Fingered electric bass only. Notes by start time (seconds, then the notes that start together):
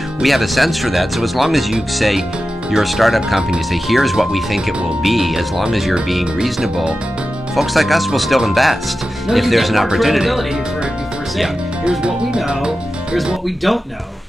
Already playing: D#3
0.33 D#2
0.49 D#2
0.93 C2
1.11 F2
1.54 C2
1.71 C2
2.15 F2
2.32 F3
2.76 F2
2.93 C2
3.36 B1
3.52 A#1
3.97 F2
4.13 F2
4.58 A#1
4.75 A#2
5.04 F2
5.36 D2
5.65 C2
5.96 C2
6.40 G2
6.57 G2
7.00 C2
7.17 C3
7.61 C2
7.78 G2
8.22 D#2
8.39 F2
8.83 C2
9.00 C2
9.44 F2
9.60 F3
10.04 F2
10.21 C2
10.66 F2
10.82 A#1
11.26 F2
11.42 F2
11.86 A#1
12.02 A#2
12.46 A#1
12.63 F2
13.07 D2
13.24 D#2